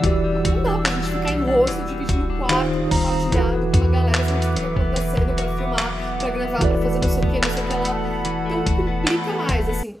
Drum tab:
HH |x-----x-----x-----x-----x-----x-----x-----o-----|x-----x-----x-x-x-x-----x-----x-----x-----x-----|x-----x-----x-x-x-x-----x-----x-----x-----x-----|
CP |------------x-----------------------x-----------|------------x-----------------------x-----------|------------x-----------------------x-----------|
BD |o-----o-----------------------o-----------o-----|o-----o--------------o-----o--------------------|o-----o--o--------------------o-----------o-----|